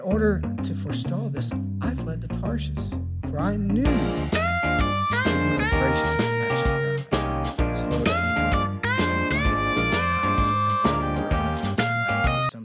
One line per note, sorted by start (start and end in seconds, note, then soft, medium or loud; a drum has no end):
0.11 0.43 D#2 medium
0.11 0.40 D#3 medium
0.11 0.40 A#3 medium
0.43 0.58 G2 medium
0.43 0.57 D#3 medium
0.43 0.57 A#3 medium
0.58 0.89 G2 medium
0.58 0.87 D#3 medium
0.58 0.87 C4 medium
0.90 1.05 A#2 medium
0.90 1.04 D#3 medium
0.90 1.04 C4 medium
1.05 1.36 C#3 medium
1.05 1.33 D#3 medium
1.05 1.34 A#3 medium
1.37 1.52 A#2 medium
1.37 1.50 D#3 medium
1.37 1.50 A#3 medium
1.51 1.83 G2 medium
1.51 1.80 D#3 medium
1.51 1.80 C4 medium
1.83 1.99 D#2 medium
1.83 1.97 D#3 medium
1.83 1.97 C4 medium
1.98 2.30 A#1 medium
1.98 2.27 A#2 medium
1.98 2.27 F3 medium
2.30 2.45 A#1 medium
2.30 2.44 A#2 medium
2.30 2.44 F3 medium
2.46 2.76 D2 medium
2.46 2.74 A#2 medium
2.46 2.74 G3 medium
2.77 2.92 G1 medium
2.77 2.91 A#2 medium
2.77 2.91 G3 medium
2.92 3.23 F1 medium
2.92 3.21 F2 medium
2.92 3.21 C3 medium
3.23 3.38 F1 medium
3.23 3.37 F2 medium
3.23 3.37 C3 medium
3.39 3.84 A1 medium
3.39 3.67 F2 medium
3.39 3.68 D3 medium
3.70 3.84 F2 medium
3.70 3.84 D3 medium
3.85 4.09 A#1 medium
3.85 4.21 A#2 medium
3.85 4.14 F3 medium
3.85 4.22 F3 medium
3.85 4.14 G#3 medium
3.85 4.22 G#3 loud
3.85 4.14 A#3 medium
3.85 4.14 D4 medium
3.85 4.22 D4 loud
3.85 4.14 F4 medium
3.85 kick loud
3.85 crash medium
4.17 4.28 D2 medium
4.17 closed hi-hat medium
4.32 4.55 F2 medium
4.32 snare loud
4.32 closed hi-hat medium
4.36 4.81 F5 loud
4.63 4.75 D#2 medium
4.63 4.89 A#2 medium
4.63 4.88 F3 medium
4.63 4.88 G#3 medium
4.63 4.88 D4 medium
4.63 closed hi-hat medium
4.79 5.02 G2 medium
4.79 5.13 D5 medium
4.79 kick loud
4.79 closed hi-hat medium
5.10 5.21 G#2 medium
5.10 5.55 C5 medium
5.10 snare soft
5.10 closed hi-hat medium
5.25 5.48 F2 medium
5.25 5.61 A#2 medium
5.25 5.54 F3 medium
5.25 5.62 F3 medium
5.25 5.54 G#3 medium
5.25 5.62 G#3 medium
5.25 5.54 A#3 medium
5.25 5.54 D4 medium
5.25 5.62 D4 medium
5.25 5.54 F4 medium
5.25 snare loud
5.25 closed hi-hat medium
5.57 5.68 D2 loud
5.57 6.94 A#4 medium
5.57 closed hi-hat medium
5.71 5.95 D#2 medium
5.71 6.00 D#3 medium
5.71 6.08 D#3 medium
5.71 6.00 G3 medium
5.71 6.08 A#3 medium
5.71 6.00 A#3 medium
5.71 6.08 C#4 medium
5.71 6.01 C#4 medium
5.71 6.01 D#4 medium
5.71 6.08 G4 medium
5.71 kick loud
5.71 closed hi-hat medium
6.03 6.15 D#2 medium
6.03 snare soft
6.03 closed hi-hat medium
6.19 6.42 A#2 medium
6.19 snare loud
6.19 closed hi-hat medium
6.50 6.61 C3 medium
6.50 6.75 D#3 medium
6.50 6.75 A#3 medium
6.50 6.75 C#4 medium
6.50 6.75 G4 medium
6.50 closed hi-hat medium
6.65 6.99 C#3 medium
6.65 kick loud
6.65 closed hi-hat medium
6.97 closed hi-hat medium
7.12 7.46 C2 medium
7.12 7.48 D#3 medium
7.12 7.40 D#3 medium
7.12 7.41 G3 medium
7.12 7.41 A#3 medium
7.12 7.48 A#3 medium
7.12 7.41 C#4 medium
7.12 7.49 C#4 medium
7.12 7.41 D#4 medium
7.12 7.49 G4 loud
7.12 snare loud
7.12 closed hi-hat medium
7.44 snare soft
7.44 closed hi-hat medium
7.58 7.82 A#1 medium
7.58 7.95 A#2 medium
7.58 8.89 F3 medium
7.58 7.95 F3 medium
7.58 8.89 G#3 medium
7.58 7.95 G#3 medium
7.58 8.89 A#3 medium
7.58 8.90 D4 medium
7.58 7.95 D4 loud
7.58 8.90 F4 medium
7.58 kick loud
7.58 closed hi-hat medium
7.90 8.01 D2 medium
7.90 snare soft
7.90 closed hi-hat medium
8.05 8.28 F2 medium
8.05 8.54 F5 loud
8.05 snare loud
8.05 closed hi-hat medium
8.36 8.48 D#2 medium
8.36 8.62 A#2 medium
8.36 8.61 F3 medium
8.36 8.61 G#3 medium
8.36 8.61 D4 medium
8.36 closed hi-hat medium
8.52 8.75 G2 medium
8.52 8.62 D5 medium
8.52 kick loud
8.52 closed hi-hat medium
8.83 8.95 G#2 medium
8.83 9.27 C5 medium
8.83 closed hi-hat medium
8.98 9.22 F2 medium
8.98 9.34 A#2 medium
8.98 9.34 F3 medium
8.98 9.35 G#3 medium
8.98 9.35 D4 loud
8.98 snare loud
8.98 closed hi-hat medium
9.30 9.41 D2 medium
9.30 11.13 D5 medium
9.30 snare soft
9.30 closed hi-hat medium
9.44 9.68 G#1 medium
9.44 9.81 A#2 medium
9.44 9.81 F3 medium
9.44 9.81 G#3 loud
9.44 9.81 D4 medium
9.44 kick medium
9.44 closed hi-hat medium
9.76 9.88 A#1 medium
9.76 9.90 F3 medium
9.76 9.90 G#3 medium
9.76 9.90 A#3 medium
9.76 9.90 D4 medium
9.76 9.90 F4 medium
9.76 closed hi-hat medium
9.92 10.15 F2 medium
9.92 10.22 C5 loud
9.92 snare loud
9.92 closed hi-hat medium
10.23 10.34 G2 medium
10.23 10.48 A#2 medium
10.23 10.48 F3 medium
10.23 10.48 G#3 medium
10.23 10.48 D4 medium
10.23 10.88 C5 medium
10.23 closed hi-hat medium
10.38 10.72 G#2 medium
10.38 kick loud
10.38 closed hi-hat medium
10.70 closed hi-hat medium
10.84 11.19 D2 medium
10.84 11.21 A#2 medium
10.84 11.21 F3 medium
10.84 11.21 G#3 medium
10.84 11.21 D4 medium
10.84 11.01 A#4 medium
10.84 snare loud
10.84 closed hi-hat medium
11.02 11.31 G4 medium
11.15 11.29 D#3 medium
11.15 11.30 G3 medium
11.15 11.30 A#3 medium
11.15 11.30 C#4 medium
11.15 11.30 D#4 medium
11.15 closed hi-hat medium
11.31 11.54 D#2 medium
11.31 11.67 D#3 medium
11.31 11.68 A#3 loud
11.31 11.68 C#4 medium
11.31 11.68 G4 medium
11.31 11.70 G4 loud
11.31 kick loud
11.31 closed hi-hat medium
11.63 11.74 G2 medium
11.63 snare soft
11.63 closed hi-hat medium
11.78 12.01 A#2 medium
11.78 12.27 F5 loud
11.78 snare loud
11.78 closed hi-hat medium
12.08 12.21 G#2 medium
12.08 12.34 D#3 medium
12.08 12.34 A#3 medium
12.08 12.34 C#4 medium
12.08 12.34 G4 medium
12.08 closed hi-hat medium
12.24 12.47 C3 medium
12.24 12.49 D#5 loud
12.24 kick loud
12.24 closed hi-hat medium